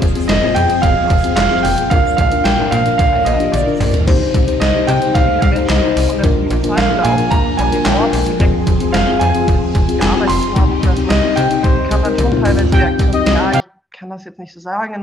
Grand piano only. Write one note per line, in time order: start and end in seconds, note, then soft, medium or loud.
0.28 0.53 D#5 loud
0.55 0.83 G5 loud
0.82 1.34 F5 loud
1.36 1.64 F5 loud
1.63 1.91 G5 loud
1.90 2.15 F5 loud
2.17 2.43 F5 loud
2.44 2.73 G5 loud
2.71 2.96 F5 medium
2.98 3.24 F5 medium
3.25 3.53 D#5 medium
3.52 3.90 D5 medium
4.60 4.89 D#5 medium
4.87 5.16 G5 loud
5.15 5.40 F5 loud
5.42 5.48 F5 loud
5.69 6.07 D#5 medium
6.77 7.02 F5 medium
7.04 7.32 G#5 loud
7.31 7.59 A#5 loud
7.57 7.86 G#5 loud
7.85 8.23 G5 medium
8.93 9.21 F5 medium
9.19 9.45 G#5 loud
10.00 10.29 G#5 medium
10.27 10.53 C6 loud
11.09 11.35 D#5 loud
11.36 11.62 G5 loud
11.63 12.14 C5 medium
13.52 13.60 G5 loud